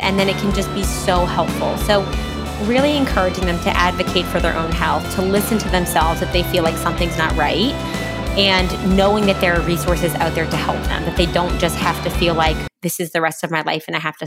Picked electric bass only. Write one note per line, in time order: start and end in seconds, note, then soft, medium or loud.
0.00 0.14 D2 medium
0.19 0.74 D2 medium
0.84 1.11 D2 medium
1.16 1.43 D2 medium
1.49 1.76 D2 medium
1.81 2.08 D2 medium
2.13 2.68 D2 medium
2.78 3.33 E2 medium
3.43 3.97 F1 medium
4.08 4.35 F1 medium
4.40 4.67 F1 medium
4.72 4.99 F2 medium
5.04 5.32 F1 loud
5.37 5.91 D2 medium
6.01 6.29 C2 loud
6.34 6.61 C2 medium
6.67 6.94 C2 medium
6.98 7.25 C2 medium
7.30 7.85 C2 loud
7.94 8.49 A1 medium
8.58 9.13 D2 medium
9.24 9.51 D2 medium
9.56 9.83 D2 medium
9.88 10.16 D3 medium
10.21 10.48 D2 loud
10.54 11.08 D2 medium
11.17 11.45 D2 medium
11.50 11.77 D2 medium
11.82 12.10 D2 medium
12.14 12.42 D2 medium
12.46 12.68 D2 medium